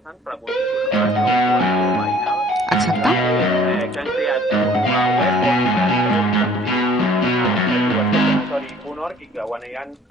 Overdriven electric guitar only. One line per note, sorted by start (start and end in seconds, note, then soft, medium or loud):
0.93 1.04 G#2 loud
1.05 1.15 G#2 medium
1.16 1.27 G#2 medium
1.27 1.60 B2 loud
1.61 1.94 F#2 medium
1.95 2.13 G#2 medium
2.73 2.83 G#2 loud
2.84 2.95 G#2 medium
2.96 3.07 G#2 medium
3.06 3.39 B2 loud
3.40 3.73 F#2 loud
3.74 3.92 G#2 medium
4.52 4.62 G#2 loud
4.63 4.74 G#2 medium
4.75 4.86 G#2 medium
4.86 5.19 B2 loud
5.21 5.42 F#2 loud
5.42 5.64 B2 loud
5.65 5.76 G#2 loud
5.77 5.87 F#2 medium
5.89 6.10 B2 loud
6.10 6.32 G#2 medium
6.33 6.43 G#2 loud
6.44 6.54 G#2 medium
6.55 6.67 G#2 medium
6.67 7.00 B2 loud
7.00 7.22 F#2 loud
7.22 7.45 B2 loud
7.45 7.56 G#2 loud
7.56 7.67 F#2 loud
7.67 7.90 B2 medium
7.90 8.12 G#2 medium
8.13 8.31 G#2 medium
8.13 8.31 D#3 medium
8.13 8.32 G#3 loud
8.13 8.32 C4 loud
8.13 8.32 D#4 loud
8.13 8.32 G#4 loud